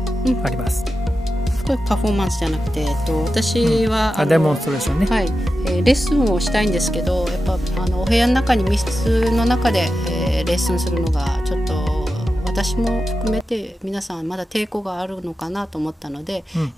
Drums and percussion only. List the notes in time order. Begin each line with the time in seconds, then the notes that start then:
0.07 closed hi-hat
0.27 closed hi-hat
0.47 closed hi-hat
0.67 kick
0.87 snare, closed hi-hat
1.07 kick
1.27 closed hi-hat
1.47 kick, closed hi-hat
1.67 kick, closed hi-hat
1.87 closed hi-hat
2.07 closed hi-hat
2.27 kick
2.47 snare, closed hi-hat
2.67 kick
2.87 closed hi-hat
3.07 closed hi-hat
3.27 closed hi-hat
3.47 closed hi-hat
3.67 closed hi-hat
3.87 kick
4.87 kick, closed hi-hat
5.07 closed hi-hat
5.27 closed hi-hat
5.47 kick, cross-stick
5.67 snare, closed hi-hat
5.87 kick
6.07 closed hi-hat
6.27 closed hi-hat
6.47 closed hi-hat
6.67 closed hi-hat
6.87 closed hi-hat
7.07 kick
7.27 snare, closed hi-hat
7.47 kick
7.67 closed hi-hat
7.77 cross-stick
7.87 kick, closed hi-hat
8.07 kick, closed hi-hat
8.27 closed hi-hat
8.47 closed hi-hat
8.67 kick, cross-stick
8.87 snare, closed hi-hat
9.07 kick
9.27 closed hi-hat
9.47 closed hi-hat
9.67 closed hi-hat
9.87 closed hi-hat
10.07 closed hi-hat
10.27 kick
10.47 snare, closed hi-hat
10.87 closed hi-hat
10.97 cross-stick
11.07 kick, closed hi-hat
11.13 closed hi-hat
11.20 closed hi-hat
11.27 kick, closed hi-hat
11.47 closed hi-hat
11.67 closed hi-hat
11.87 kick, cross-stick
12.07 snare, closed hi-hat
12.27 kick
12.47 closed hi-hat
12.67 closed hi-hat
12.87 closed hi-hat
13.07 closed hi-hat
13.27 closed hi-hat